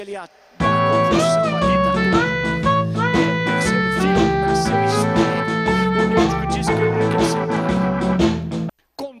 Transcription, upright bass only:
0.60 A1
1.11 A1
1.61 C#2
2.12 C#2
2.63 A1
3.14 A1
3.65 C#2
4.15 C#2
4.65 A1
5.16 A1
5.66 C#2
6.17 C#2
6.67 A1
7.19 A1
7.69 C#2
8.19 E2

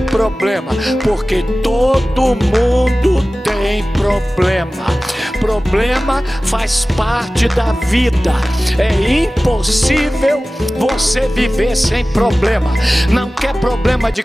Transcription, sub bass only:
Already playing: E1
1.02 D1
1.94 E1
2.41 B1
3.49 E1
5.35 E1
7.36 B1
7.82 B1
8.90 A1
9.06 E1
9.37 E1
10.91 D1
11.84 E1
12.30 B1
13.39 E1

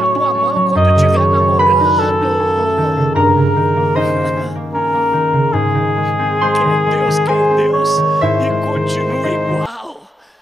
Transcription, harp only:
Already playing: A2 F#3 A3 C#4 F#4 C#5 F#5 C#6
0.15 C#4
0.35 A3
0.56 F#3
0.75 F#2
0.96 C#3
1.17 D#3
1.40 A3
1.59 C#4 B4 B5
1.80 D#4
2.01 C#4
2.21 D#4
2.39 C#4
2.57 A3
2.78 D#3
2.96 C#3
3.15 G2 A#4 A#5
3.37 C#3
3.56 D#3
3.76 A#3
3.96 C#4 D#4 D#5
4.17 A#3
4.36 C#4
4.55 A#3
4.75 C#4
4.94 A#3
5.13 D#3
5.33 C#3
5.53 G#2
5.75 D#3
5.96 G#3
6.19 C4
6.41 G#3 C5 C6
6.65 D#3
6.87 G#3
7.08 D#3
7.28 G#3 G#4 G#5
7.51 C4
7.74 G#3
7.97 D#3
8.21 G#2 E4 E5
8.50 G#3
8.75 D#3
9.00 C4
9.23 G#3 D#4 D#5
9.48 D#3

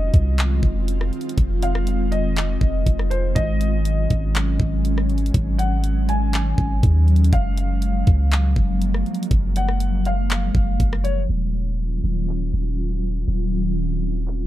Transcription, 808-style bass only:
Already playing: F1
0.14 C2
0.63 F1
1.38 F1
2.61 F1
2.86 F1
3.36 G#1
4.11 G#1
4.60 G#1
5.34 G#1
6.58 G#1
6.83 D#2
7.33 F#1
8.07 C#2
8.56 F#1
9.31 F#1
10.55 F#1
10.80 F#1
11.29 D#1
12.04 D#1
12.53 D#1
13.28 D#1

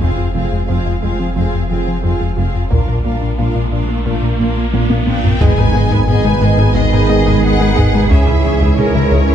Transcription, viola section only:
0.00 C4 F4
0.34 C4 F4
0.69 C4 F4
1.03 C4 F4
1.36 C4 F4
1.69 C4 F4
2.04 C4 F4
2.37 C4 F4
2.71 D4 F4
3.05 D4 F4
3.39 D4 F4
3.72 D4 F4
4.07 D4 F4
4.39 D4 F4
4.72 D4 F4
5.06 D4 F4
5.40 B3 G#4
5.57 D#4 B4
5.74 B3 G#4
5.90 D#4 B4
6.07 B3 G#4
6.24 D#4 B4
6.40 B3 G#4
6.58 D#4 B4
6.75 B3 G#4
6.93 D#4 B4
7.09 B3 G#4
7.26 D#4 B4
7.43 B3 G#4
7.59 D#4 B4
7.77 B3 G#4
7.94 D#4 B4
8.10 C#4 G#4
8.26 E4
8.44 C#4 G#4
8.61 E4
8.77 C#4 G#4
8.95 E4
9.11 C#4 G#4
9.28 E4

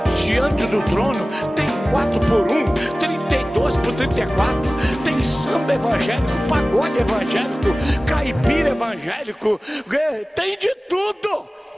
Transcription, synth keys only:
Already playing: D#5
0.00 A#4
0.05 A3 D#4 F4 G4 C#5
0.14 D5
1.42 A4 D#5
1.69 C5 F5
1.87 D5 G5
1.95 A#3 D#4 F4 G4 D5
3.58 A#3 D#4 F4 F#4 A#4
3.65 G4
4.38 A#3 D4 D#4 G4 C5
6.54 A#3 D4 D#4 G4 C5
8.44 A#3 F4 G4 D5

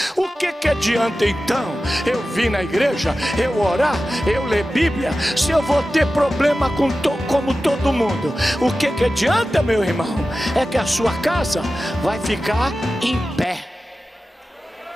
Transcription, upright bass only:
3.04 G1
3.22 muted upright bass stroke
3.33 D2
3.51 muted upright bass stroke
3.63 D2
3.81 muted upright bass stroke
3.93 D2
4.12 muted upright bass stroke
4.22 G1
4.41 muted upright bass stroke
4.52 D2
4.70 muted upright bass stroke
4.82 D2
4.99 muted upright bass stroke
5.10 D2
5.29 muted upright bass stroke
5.41 G1
5.59 muted upright bass stroke
5.70 D2
5.88 muted upright bass stroke
6.01 D2
6.18 muted upright bass stroke
6.30 D2
6.49 muted upright bass stroke
6.60 G1
6.78 muted upright bass stroke
6.89 D2
7.07 muted upright bass stroke
7.20 D2
7.38 muted upright bass stroke
7.49 D2
7.68 muted upright bass stroke
7.79 C2
7.98 muted upright bass stroke
8.09 G2
8.28 muted upright bass stroke
8.38 G2
8.57 muted upright bass stroke
8.68 G2
8.87 muted upright bass stroke
8.97 C2
9.16 muted upright bass stroke
9.28 G2
9.46 muted upright bass stroke
9.57 G2
9.75 muted upright bass stroke
9.87 G2
10.04 muted upright bass stroke
10.17 G1
10.35 muted upright bass stroke
10.46 D2
10.65 muted upright bass stroke
10.76 D2
10.94 muted upright bass stroke
11.06 D2
11.24 muted upright bass stroke
11.35 G1
11.53 muted upright bass stroke
11.64 D2
11.83 muted upright bass stroke
11.94 D2
12.13 muted upright bass stroke
12.24 C2
12.43 muted upright bass stroke
12.54 D2
12.72 muted upright bass stroke
12.84 A2
13.02 muted upright bass stroke
13.13 A2
13.31 muted upright bass stroke

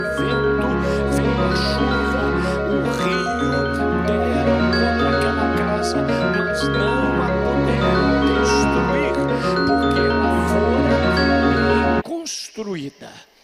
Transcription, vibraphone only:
0.05 A#4
0.32 G#4
0.45 C#4
0.59 F4
0.86 G#4
1.00 F4
1.39 F#4
1.66 A#4
1.93 G#4
2.06 C#4
2.20 F4
2.47 G#4
2.60 F4
3.01 F#4
3.28 A#4
3.54 G#4
3.67 C#4
3.81 F4
4.07 G#4
4.20 F4
4.61 F#4
4.87 A#4
5.14 G#4
5.28 C#4
5.41 F4
5.68 G#4
5.82 F4
6.21 F#4
6.48 A#4
6.75 G#4
6.88 C#4
7.03 F4
7.29 G#4
7.43 F4
7.83 F#4
7.96 C#4
8.10 A#4
8.36 G#4
8.50 C#4
8.63 F4
8.90 G#4
9.04 F4
9.43 F#4
9.57 C#4
9.70 A#4
9.97 G#4
10.10 C#4
10.23 F4
10.50 G#4
10.64 F4
11.04 F#4
11.17 C#4
11.30 A#4
11.57 G#4
11.71 C#4
11.84 F4

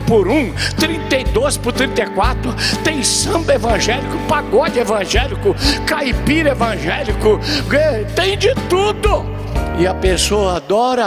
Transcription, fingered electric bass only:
Already playing: A1
0.54 F#1
1.26 G1
2.24 A1
3.21 F#1
3.70 G1
5.16 G1
6.13 B1
7.10 A1
7.59 A1
8.33 F#1
9.06 G1
9.56 D#2
10.06 C#2

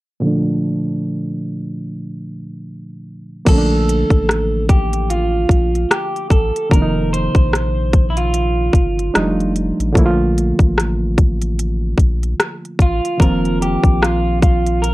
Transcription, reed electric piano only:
0.20 A#2 D3 F3
0.25 A3 D4
3.45 D3 F3 A#3
3.50 A3 C#4
3.58 D4
6.69 C3 D#3 F3
6.74 A#3 D4
6.82 D#4
9.14 F3 G3 G#3 D4 D#4
9.23 A3
9.93 D3 F3 A3
9.97 A#3 E4
10.06 F4
13.18 D#3 F3 A#3
13.23 C4 F4

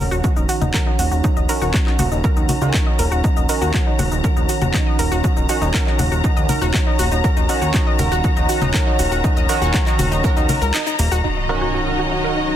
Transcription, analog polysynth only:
Already playing: D#3 C#4 F#4
1.49 D#3 C#4 F#4
2.62 D#3 C#4 F#4
3.49 D#3 C#4 F#4
5.49 D#3 C#4 F#4
7.49 D#3 C#4 F#4
9.49 D#3 C#4 F#4
11.49 D#3 C#4 F#4

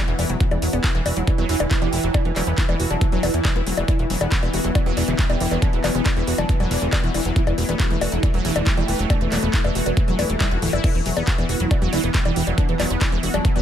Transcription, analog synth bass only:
0.08 E1
0.19 E1
0.30 E1
0.51 E1
0.62 E1
0.73 E1
0.95 E1
1.06 E1
1.17 E1
1.38 E1
1.49 E1
1.60 E1
1.82 E1
1.93 E1
2.04 E1
2.25 E1
2.36 E1
2.47 E1
2.69 E1
2.80 E1
2.90 E1
3.12 E1
3.23 E1
3.34 E2
3.56 E1
3.67 E1
3.77 E1
3.99 E1
4.10 E1
4.21 E1
4.43 E1
4.54 E1
4.64 E1
4.86 E1
4.97 E1
5.08 E1
5.30 E1
5.41 E1
5.51 E1
5.73 E1
5.84 E1
5.95 E1
6.17 E1
6.27 E1
6.38 E1
6.60 E1
6.71 E1
6.82 E1
7.03 E1
7.14 E1
7.25 E1
7.47 E1
7.58 E1
7.69 E1
7.90 E1
8.01 E1
8.12 E1
8.34 E1
8.45 E1
8.56 E1
8.77 E1
8.88 E1
8.99 E1
9.21 E1
9.32 E1
9.43 E1
9.64 E1
9.75 E1
9.86 E1
10.08 E1
10.19 E1
10.30 E1
10.51 E1
10.62 D1
10.73 F#1
10.95 E1
11.06 E1
11.17 E1
11.38 E1
11.49 E1
11.60 E1
11.82 E1
11.93 E1
12.04 E1
12.25 E1
12.36 E1
12.47 E1
12.69 E1
12.80 E1
12.90 E1
13.12 E1
13.23 E1
13.34 E1
13.56 E1

